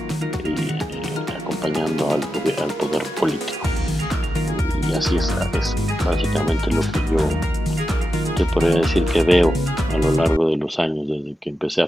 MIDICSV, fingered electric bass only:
0, 0, Header, 1, 2, 480
1, 0, Start_track
1, 0, Key_signature, -6, "minor"
1, 0, Tempo, 472441
1, 1782, Time_signature, 4, 2, 24, 8
1, 10531, End_track
2, 0, Start_track
2, 0, Title_t, "Fingered electric bass"
2, 0, Program_c, 0, 33
2, 102, Note_on_c, 0, 51, 103
2, 258, Note_off_c, 0, 51, 0
2, 342, Note_on_c, 0, 39, 104
2, 498, Note_off_c, 0, 39, 0
2, 581, Note_on_c, 0, 51, 96
2, 660, Note_off_c, 0, 51, 0
2, 702, Note_on_c, 0, 51, 96
2, 780, Note_off_c, 0, 51, 0
2, 820, Note_on_c, 0, 39, 105
2, 1061, Note_on_c, 0, 51, 108
2, 1076, Note_off_c, 0, 39, 0
2, 1217, Note_off_c, 0, 51, 0
2, 1302, Note_on_c, 0, 34, 95
2, 1458, Note_off_c, 0, 34, 0
2, 1540, Note_on_c, 0, 35, 96
2, 1697, Note_off_c, 0, 35, 0
2, 1781, Note_on_c, 0, 37, 112
2, 1937, Note_off_c, 0, 37, 0
2, 2020, Note_on_c, 0, 49, 109
2, 2177, Note_off_c, 0, 49, 0
2, 2262, Note_on_c, 0, 37, 115
2, 2418, Note_off_c, 0, 37, 0
2, 2500, Note_on_c, 0, 49, 100
2, 2578, Note_off_c, 0, 49, 0
2, 2619, Note_on_c, 0, 49, 97
2, 2698, Note_off_c, 0, 49, 0
2, 2981, Note_on_c, 0, 49, 104
2, 3137, Note_off_c, 0, 49, 0
2, 3221, Note_on_c, 0, 35, 100
2, 3378, Note_off_c, 0, 35, 0
2, 3461, Note_on_c, 0, 37, 99
2, 3618, Note_off_c, 0, 37, 0
2, 3702, Note_on_c, 0, 39, 115
2, 3858, Note_off_c, 0, 39, 0
2, 3941, Note_on_c, 0, 51, 103
2, 4098, Note_off_c, 0, 51, 0
2, 4183, Note_on_c, 0, 34, 97
2, 4339, Note_off_c, 0, 34, 0
2, 4422, Note_on_c, 0, 51, 107
2, 4578, Note_off_c, 0, 51, 0
2, 4662, Note_on_c, 0, 39, 110
2, 4818, Note_off_c, 0, 39, 0
2, 4901, Note_on_c, 0, 51, 107
2, 5057, Note_off_c, 0, 51, 0
2, 5143, Note_on_c, 0, 39, 103
2, 5299, Note_off_c, 0, 39, 0
2, 5381, Note_on_c, 0, 30, 105
2, 5537, Note_off_c, 0, 30, 0
2, 5622, Note_on_c, 0, 32, 115
2, 5778, Note_off_c, 0, 32, 0
2, 5862, Note_on_c, 0, 44, 116
2, 6018, Note_off_c, 0, 44, 0
2, 6103, Note_on_c, 0, 39, 106
2, 6259, Note_off_c, 0, 39, 0
2, 6341, Note_on_c, 0, 44, 100
2, 6498, Note_off_c, 0, 44, 0
2, 6581, Note_on_c, 0, 32, 104
2, 6738, Note_off_c, 0, 32, 0
2, 6821, Note_on_c, 0, 44, 103
2, 6977, Note_off_c, 0, 44, 0
2, 7063, Note_on_c, 0, 32, 99
2, 7219, Note_off_c, 0, 32, 0
2, 7301, Note_on_c, 0, 39, 107
2, 7614, Note_off_c, 0, 39, 0
2, 7782, Note_on_c, 0, 51, 116
2, 7938, Note_off_c, 0, 51, 0
2, 8023, Note_on_c, 0, 34, 107
2, 8179, Note_off_c, 0, 34, 0
2, 8262, Note_on_c, 0, 51, 107
2, 8418, Note_off_c, 0, 51, 0
2, 8502, Note_on_c, 0, 39, 105
2, 8658, Note_off_c, 0, 39, 0
2, 8743, Note_on_c, 0, 51, 108
2, 8899, Note_off_c, 0, 51, 0
2, 8983, Note_on_c, 0, 39, 103
2, 9139, Note_off_c, 0, 39, 0
2, 9223, Note_on_c, 0, 35, 101
2, 9378, Note_off_c, 0, 35, 0
2, 9463, Note_on_c, 0, 37, 124
2, 9618, Note_off_c, 0, 37, 0
2, 9702, Note_on_c, 0, 49, 108
2, 9858, Note_off_c, 0, 49, 0
2, 9944, Note_on_c, 0, 32, 105
2, 10099, Note_off_c, 0, 32, 0
2, 10181, Note_on_c, 0, 49, 100
2, 10338, Note_off_c, 0, 49, 0
2, 10422, Note_on_c, 0, 37, 100
2, 10531, Note_off_c, 0, 37, 0
2, 10531, End_track
0, 0, End_of_file